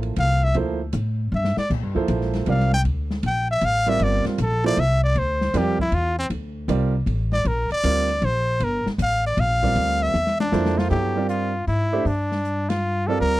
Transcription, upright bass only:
Already playing: A1
0.17 C2
0.55 D2
0.93 A2
1.32 G2
1.57 muted upright bass stroke
1.70 A#2
1.83 G2
1.95 F2
2.08 A#1
2.47 C2
2.85 D2
3.23 A#1
3.62 A1
4.00 G1
4.26 muted upright bass stroke
4.38 A#1
4.77 C2
5.15 D2
5.54 F2
5.92 E2
6.30 D2
6.68 C2
7.06 A1
7.45 A#1
7.71 muted upright bass stroke
7.84 D2
8.22 A#1
8.60 G1
8.86 muted upright bass stroke
8.98 A1
9.37 A#1
9.76 D2
10.14 E2
10.52 F2
10.91 G2
11.67 G#2
12.05 G2
13.21 D2

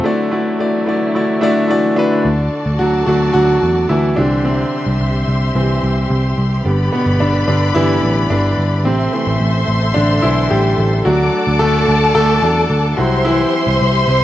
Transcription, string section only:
Already playing: A3
0.04 D3 E3 F#3 E4
2.25 F#4 A4 D5 A5
4.18 G4 C5 E5 C6
6.65 B4 D5 B5
8.85 A4 C5 E5 C6
11.06 D5 F#5 D6
12.98 G4 C5 E5 C6

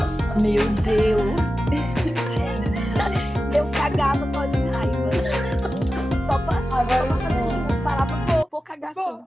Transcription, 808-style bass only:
0.00 F1
0.19 F1
0.78 F1
0.98 F1
1.38 A#1
1.67 A#1
1.87 G#1
1.97 A#2
2.36 A#1
2.56 C2
2.66 A#1
2.96 C#2
3.15 C#2
3.35 C#2
3.94 C#2
4.14 C#2
4.54 C2
4.83 E2
5.13 C2
5.52 C2
5.72 G3
5.82 C2
6.11 F1
6.31 F1
6.51 F1
7.10 F1
7.30 F1
7.69 A#1
7.99 A#1
8.19 G#1
8.29 A#2

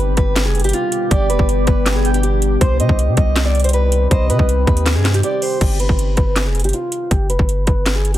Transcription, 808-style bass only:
Already playing: G1
0.17 G1
0.46 F1
0.60 G1
1.11 G1
1.30 F1
1.39 G1
1.67 G1
2.61 C2
2.80 C3
2.89 C2
3.08 C3
3.17 C2
4.11 C2
4.30 C3
4.39 C2
4.67 D#2
4.96 G2
5.61 G1
5.89 G1
6.17 G1
6.45 F1
6.60 G1
7.11 G1
7.30 F1
7.39 G1
7.67 G1

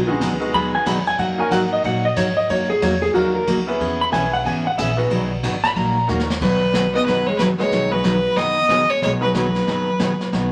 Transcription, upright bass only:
Already playing: B1
0.21 C#2
0.53 D#2
0.86 E2
1.18 F#2
1.51 G#2
1.84 A#2
2.17 G#2
2.49 F#2
2.82 E2
3.15 D#2
3.47 C#2
3.80 E2
4.13 B1
4.45 G#1
4.78 A#1
5.10 B1
5.43 G#1
5.75 A#1
6.09 D#2
6.41 B1
7.06 F#1
7.71 B1
8.37 F#1
9.02 B1
9.67 F#1
10.33 B1

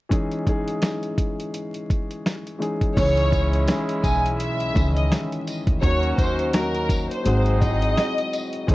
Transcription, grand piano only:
0.09 E3 G#3 C#4 D#4 G#4
0.45 E3 G#3 C#4 D#4 G#4
2.59 E3 G#3 C#4 D#4 G#4
2.96 E3 G#3 C#4 D#4 G#4
3.67 E3 G#3 C#4 D#4 G#4
4.73 D#3 G#3 C#4 D#4 G#4
4.80 E3
5.81 F#3 A#3 C#4 D#4 F#4
6.52 F#3 A#3 C#4 D#4 F#4
7.24 F#3 G#3 C4 D#4 F#4
7.59 F#3 G#3 C4 D#4 E4
7.69 F#4
8.67 E3 G#3 C#4 D#4 G#4

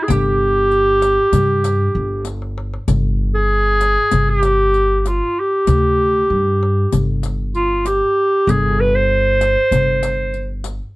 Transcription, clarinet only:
0.03 G#4
0.11 G4
3.35 G#4
4.30 G#4
4.41 G4
5.00 G4
5.08 F4
5.40 G4
7.55 F4
7.87 G4
8.50 G#4
8.80 B4
8.95 C5

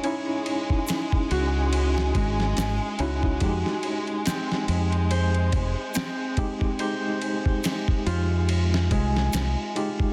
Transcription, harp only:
Already playing: C#4
0.04 C#5
1.31 F#4
2.16 G#3
3.00 F#4
4.27 C4
5.11 C5
5.95 C4
6.80 C5
8.06 F4
8.91 G#3
9.76 F4

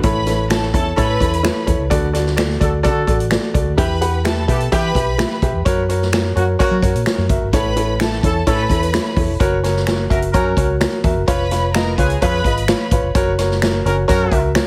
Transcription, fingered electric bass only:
0.04 A1
0.74 E2
0.98 A2
1.20 E2
1.67 E2
1.79 C#2
1.91 D2
2.61 D2
2.85 D3
3.07 A1
3.55 C#2
3.66 D2
3.78 E2
4.48 B2
4.72 E3
4.95 B1
5.42 B1
5.54 E2
5.66 F#2
6.36 F#2
6.71 F#3
6.82 F#2
6.94 A#2
7.18 F#2
7.29 F#1
7.42 G1
7.53 A1
8.23 E2
8.47 A2
8.69 E2
9.16 E2
9.28 E1
9.40 F#1
10.11 F#1
10.34 F#2
10.57 C#2
11.04 E2
11.15 F#1
11.28 F1
11.98 C#2
12.22 F2
12.44 G#1
12.91 G#1
13.03 F1
13.15 F#1
13.85 F#1
14.09 F#2
14.31 C#2

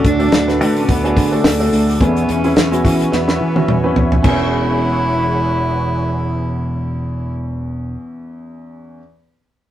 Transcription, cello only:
0.06 D4
0.62 A3
0.78 C#4
0.90 B3
1.34 A3
1.46 A3
2.01 B3
2.30 C#4
2.58 C#4
2.86 C#4
3.14 B3
4.26 E4

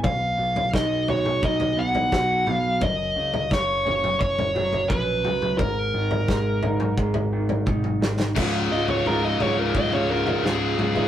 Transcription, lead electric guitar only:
0.05 F5
0.75 D#5
1.09 C#5
1.45 D#5
1.79 F#5
2.50 F5
2.83 D#5
3.53 C#5
4.20 C#5
4.89 B4
5.58 A#4
8.72 D#5
8.90 C#5
9.07 A#4
9.25 D#5
9.42 C#5
9.59 A#4
9.77 D#5
9.93 C#5
10.11 A#4
10.45 G#4

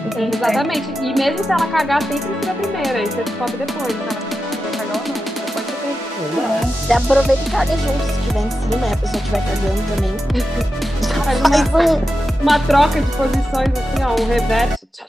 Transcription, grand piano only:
Already playing: E5
0.33 E5
0.65 E5
0.96 E5
1.28 C#5
1.59 C#5
2.00 C#5
2.33 C#5
2.63 C#5
2.96 B4
3.26 D5
3.68 D5
4.00 D5
4.31 D5
4.63 C#5
4.94 E5
5.36 E5
5.68 D5
6.62 E5
7.04 E5
7.36 E5
7.67 E5
7.99 C#5
8.30 F#5
8.72 F#5
9.04 F#5
9.35 F#5
9.67 E5
9.98 D5
10.40 D5
10.72 D5
11.03 D5
11.35 C#5
11.66 E5
12.08 E5
12.40 D5
12.71 C#5
13.03 B4
13.34 F#5
13.76 F#5
14.08 F#5
14.38 F#5
14.71 E5

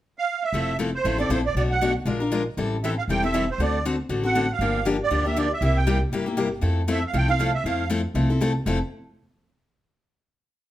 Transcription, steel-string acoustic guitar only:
0.54 F3 A3 C4 E4 A4
0.79 F3 A3 C4 E4 A4
1.05 F3 A3 C4 E4 A4
1.18 C4 E4 A4
1.30 F3 A3 C4 E4 A4
1.57 B2 F#3 A3 D4 F#4
1.82 B2 F#3 A3 D4 F#4
2.06 F3 G#3 D4 F4 A#4
2.20 D4 F4 A#4
2.32 F3 G#3 D4 F4 A#4
2.57 E3 G3 C4 E4 A4
2.84 E3 G3 C4 E4 A4
3.09 E3 G3 C4 E4 A4
3.23 C4 E4 A4
3.34 E3 G3 C4 E4 A4
3.60 D3 A3 C4 F#4 A4
3.85 D3 A3 C4 F#4 A4
4.09 D3 A3 C4 F#4 A4
4.23 C4 F#4 A4
4.35 D3 A3 C4 F#4 A4
4.61 D3 F3 A#3 D4 G4
4.85 D3 F3 A#3 D4 G4
5.10 D3 F3 A#3 D4 G4
5.25 A#3 D4 G4
5.36 D3 F3 A#3 D4 G4
5.62 C3 G3 A#3 E4 G4
5.87 C3 G3 A#3 E4 G4
6.13 C3 G3 A#3 E4 G4
6.26 A#3 E4 G4
6.37 C3 G3 A#3 E4 G4
6.61 F3 A3 C4 E4 A4
6.88 F3 A3 C4 E4 A4
7.14 F3 A3 C4 E4 A4
7.28 C4 E4 A4
7.39 F3 A3 C4 E4 A4
7.66 F3 A3 C4 E4 A4
7.90 F3 A3 C4 E4 A4
8.15 F3 A3 C4 E4 A4
8.30 C4 E4 A4
8.41 F3 A3 C4 E4 A4
8.66 F3 A3 C4 E4 A4

